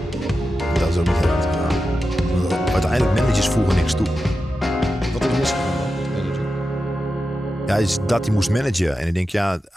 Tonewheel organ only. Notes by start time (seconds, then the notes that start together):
0.13 G#3 C4 D4 A#4
0.30 F4 G#4
1.23 F#3 C#4 F5
1.54 C#4 G#4
2.03 F#4 C5
2.50 F#3 C#4 F4
2.67 C#5
3.00 F#4 C5 D#5
3.17 A#3 C4 F#4
4.06 A#3 C4 F#4
5.43 F3 C#4 G#4 C5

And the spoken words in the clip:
Dat is ook niet heel goed gegaan. Uiteindelijk managers voegen niks toe. Wat is misgegaan dan met die manager? Ja, is dat hij moest managen. En ik denk, ja,